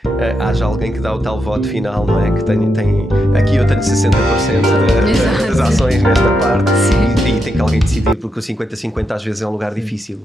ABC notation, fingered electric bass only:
X:1
M:4/4
L:1/16
Q:"Swing 16ths" 1/4=118
K:Gphr
V:1 name="Fingered electric bass" clef=bass
C,,3 B,,,2 z C,,2 z C,,2 z C, z2 B,,, | =A,,,2 z =A,,2 z G,,, z G,,, G,,,2 G,,,2 z G,,2 | [K:Cm] C,,2 z G,,3 B,,, z B,,, z2 E,,2 z G,,2 | C,,2 z G,,3 B,,, z B,,, z2 E,,2 z C,,2 |]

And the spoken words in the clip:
uh, haja alguém que dá o tal voto final, não é? Que tem, tem aqui eu tenho 60% da, da, das ações nesta parte e, e, tem que alguém decidir porque o 50-50 às vezes é um lugar difícil.